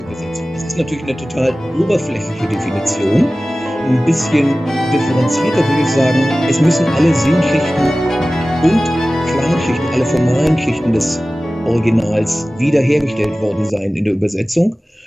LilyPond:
<<
  \new Staff \with { instrumentName = "Violin" } { \time 3/4 \key a \minor \tempo 4 = 132 b'4 a'4 r4 | c''16 b'16 c''8 d''8. e''16 f''16 g''16 f''8 | e''8. d''16 e''8. c''16 b'4 | e''16 d''16 e''8 g''8. a''16 b''16 c'''16 b''8 |
a''8. g''16 a''8. f''16 e''8 d''8 | \key a \major cis''16 b'16 cis''8 d''8. e''16 fis''8. gis''16 | fis''16 e''16 fis''8 gis''8. a''16 b''8. gis''16 | cis''16 b'16 cis''8 d''8. e''16 fis''8 e''16 d''16 |
d''4 cis''4. r8 | a'4. cis''8 e''16 d''16 cis''8 | }
  \new Staff \with { instrumentName = "Cello" } { \time 3/4 \key a \minor e4 e8 d8 e8 f8 | r4 a'2 | b'4 gis'2 | c'4 e'4 d'4 |
e'4 d'4 e'4 | \key a \major a'2 fis'4 | gis'4 e'4 gis'4 | a'4 fis'4 fis'4 |
e'2~ e'8 r8 | a4. cis'8 e'16 d'16 cis'8 | }
  \new Staff \with { instrumentName = "Violin" } { \time 3/4 \key a \minor a'2 gis'8 r8 | c'16 b16 c'8 d'8. e'16 f'16 g'16 f'8 | e'8. d'16 e'8. c'16 b4 | e'16 d'16 e'8 g'8. a'16 b'16 c''16 b'8 |
a'8. g'16 a'8. f'16 e'8 d'8 | \key a \major cis'16 b16 cis'8 d'8. e'16 fis'8. gis'16 | fis'16 e'16 fis'8 gis'8. a'16 b'8. gis'16 | cis'16 b16 cis'8 d'8. e'16 fis'8 e'16 d'16 |
d'4 cis'4. r8 | a'2. | }
  \new Staff \with { instrumentName = "Grand piano" } { \time 3/4 \key a \minor \tuplet 3/2 { e,8 a8 b8 a8 a'8 a8 e,8 b8 <gis' b'>8 } | \tuplet 3/2 { a,8 e8 a8 g8 a8 e'8 a,8 b8 <d' d''>8 } | \tuplet 3/2 { gis,8 gis8 b8 a8 b8 e'8 gis8 b8 gis8 } | \tuplet 3/2 { a,8 e8 c'8 b8 c'8 e'8 gis,8 d'8 <e' b'>8 } |
\tuplet 3/2 { a,8 e8 c'8 b8 c'8 e'8 e8 c'8 e8 } | \key a \major \tuplet 3/2 { fis,8 cis8 cis'8 b8 cis'8 fis'8 b,,8 d'8 <fis' b'>8 } | \tuplet 3/2 { e,8 b,8 b8 a8 b8 e'8 b,8 b8 b,8 } | \tuplet 3/2 { fis,8 cis8 fis8 e8 fis8 cis'8 d,8 fis8 <b b'>8 } |
\tuplet 3/2 { e,8 e8 a8 gis8 a8 e'8 e,8 gis8 <e' b'>8 } | a,8 <a e' cis''>8 <a e' cis''>8 <a e' cis''>8 <a e' cis''>8 <a e' cis''>8 | }
>>